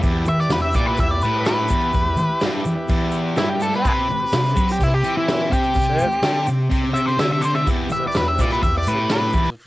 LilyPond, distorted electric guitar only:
\new Staff \with { instrumentName = "Distorted electric guitar" } { \clef bass \time 4/4 \key e \minor \tempo 4 = 126 e,8 r8 e,8 ais,8 e,8 a,4 e,8 | e,8 r8 g,8 e,8 e,4 g,4 | c8 r8 c8 fis8 c8 e4 c8 | c8 r8 d8 c8 c4 d4 |
e,8 r8 e,8 ais,8 e,8 a,4 e,8 | }